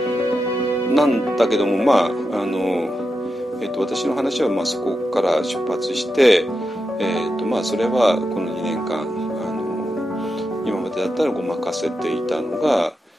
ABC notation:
X:1
M:4/4
L:1/16
Q:1/4=112
K:F#phr
V:1 name="Violin section"
B12 z4 | z16 | z16 | z16 |
z16 | z16 |]
V:2 name="Felt piano"
B, c B, F B, B B, c B, F B, B B, c B, F | B, F B, B B, d B, F B, B B, d B, F B, B | B, d B, F B, B B, d B, F B, B B, d B, F | A, A A, c A, F A, A A, c A, F A, A A, c |
A, F A, A A, c A, F A, A C A, A A F A, | B, d B, B, B, B B, d B, F B, B B, d B, B, |]